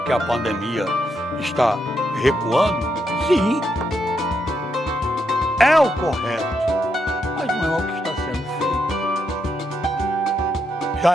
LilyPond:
<<
  \new Staff \with { instrumentName = "Mandolin" } { \time 4/4 \key g \major \tempo 4 = 109 d''16 f''16 ees''4 d''4. b'8 c''8~ | c''8 d''4 d''4 a''8 a'8 b'8~ | b'8 c''4 c''4 fis''8 d''8 e''8~ | e''8 fis''4 fis''4 b''8 b'8 c''8 |
d''4.~ d''16 g''4. r8. | }
  \new Staff \with { instrumentName = "Cavaquinho" } { \time 4/4 \key g \major <f' a' c'' ees''>8 <f' a' c'' ees''>16 <f' a' c'' ees''>16 <f' a' c'' ees''>8 <f' a' c'' ees''>16 <a' c'' ees''>16 <f' a' c'' ees''>8 <f' a' c'' ees''>16 <f' a' c'' ees''>16 r16 <a' c'' ees''>16 <f' a' c'' ees''>16 <a' c'' ees''>16 | <a' d'' f'' bes''>8 <a' d'' f'' bes''>16 <a' d'' f'' bes''>16 <a' d'' f'' bes''>8 <a' d'' f'' bes''>16 <d'' f'' bes''>16 <a' d'' f'' bes''>8 <a' d'' f'' bes''>16 <a' d'' f'' bes''>16 r16 <d'' f'' bes''>16 <a' d'' f'' bes''>16 <d'' f'' bes''>16 | <fis' a' c'' d''>8 <fis' a' c'' d''>16 <fis' a' c'' d''>16 <fis' a' c'' d''>8 <fis' a' c'' d''>16 <a' c'' d''>16 <fis' a' c'' d''>8 <fis' a' c'' d''>16 <fis' a' c'' d''>16 r16 <a' c'' d''>16 <fis' a' c'' d''>16 <a' c'' d''>16 | <d' g' b' fis''>8 <d' g' b' fis''>16 <d' g' b' fis''>16 <d' g' b' fis''>8 <d' g' b' fis''>16 <g' b'>16 <d' g' b' fis''>8 <d' g' b' fis''>16 <d' g' b' fis''>16 r16 <g' b' fis''>16 <d' g' b' fis''>16 <g' b' fis''>16 |
<d' g' b' fis''>8 <d' g' b' fis''>16 <d' g' b' fis''>16 <d' g' b' fis''>8 <d' g' b' fis''>16 <g' b' fis''>16 <d' g' b' fis''>8 <d' g' b' fis''>16 <d' g' b' fis''>16 r16 <g' b' fis''>16 <d' g' b' fis''>16 <g' b' fis''>16 | }
  \new Staff \with { instrumentName = "Nylon-string guitar" } { \time 4/4 \key g \major << { <ees a d'>16 r16 <ees a d'>8 r16 <ees a d'>16 <ees a d'>8 r16 <ees a d'>4 <ees a d'>8. | <f a d'>16 <f a d'>8. <f a d'>16 r16 <f a d'>8 <f a d'>8. <f a d'>8. <f a d'>8 | <c' fis' b'>16 <c' fis' b'>8. <c' fis' b'>16 r16 <c' fis' b'>8 <c' fis' b'>8 r16 <c' fis' b'>8. <c' fis' b'>16 r16 | <d' fis' b'>16 <d' fis' b'>8. <d' fis' b'>16 r16 <d' fis' b'>8 <d' fis' b'>8. <d' fis' b'>8. <d' fis' b'>8 |
r16 <d' fis' b'>8. <d' fis' b'>16 r16 <d' fis' b'>8 <d' fis' b'>8 r16 <d' fis' b'>8. <d' fis' b'>16 r16 | } \\ { f,4 c4 f,4 c4 | bes,4 f,4 bes,4 f,4 | d4 a,4 d4 a,4 | g4 d4 g4 d4 |
g4 d4 g4 d4 | } >> }
  \new DrumStaff \with { instrumentName = "Drums" } \drummode { \time 4/4 r4 r4 r4 r4 | <hh bd ss>16 hh16 hh16 <hh bd ss>16 <hh bd>16 ss16 hh16 <hh bd ss>16 <hh bd>8 <hh ss>16 <hh bd>16 <hh bd ss>16 hh16 <hh ss>16 <hh bd>16 | <hh bd ss>8 hh16 <hh bd ss>16 <hh bd>16 <hh ss>16 hh16 <hh bd ss>16 <hh bd>8 <hh ss>16 bd16 <hh bd ss>8 <hh ss>16 bd16 | <hh bd ss>16 hh16 hh16 <hh bd ss>16 <hh bd>16 ss16 hh16 <hh bd ss>16 <hh bd>8 <hh ss>16 <hh bd>16 <hh bd ss>16 hh16 <hh ss>16 <hh bd>16 |
<hh bd ss>8 hh16 <hh bd ss>16 <hh bd>16 <hh ss>16 hh16 <hh bd ss>16 <hh bd>8 <hh ss>16 bd16 <hh bd ss>8 <hh ss>16 bd16 | }
>>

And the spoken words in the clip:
que a pandemia está recuando, sim, é o correto, mas não é o que está sendo feito. Já